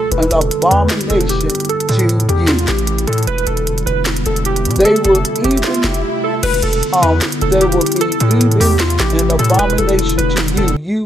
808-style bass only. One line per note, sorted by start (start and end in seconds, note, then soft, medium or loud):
0.11 0.30 E1 loud
0.31 0.50 E1 loud
0.71 0.90 E2 loud
1.10 1.48 E1 loud
1.89 2.27 A2 loud
2.29 2.66 E2 loud
2.68 3.06 A1 loud
3.07 3.26 A2 loud
3.27 3.46 E1 loud
3.47 3.85 E1 loud
3.86 4.24 E1 loud
4.26 4.67 E1 loud
4.65 4.77 B2 loud
4.76 4.85 E1 loud
5.05 5.24 F1 loud
5.44 5.63 F1 loud
5.84 6.04 F1 loud
6.43 6.62 E1 loud
6.63 6.82 E1 loud
7.02 7.21 E2 loud
7.42 7.80 E1 loud
8.21 8.59 A2 loud
8.60 8.98 E2 loud
9.00 9.37 A1 loud
9.39 9.58 A2 loud
9.59 9.78 E1 loud
9.78 10.16 E1 loud
10.18 10.56 E1 loud
10.57 10.77 E1 loud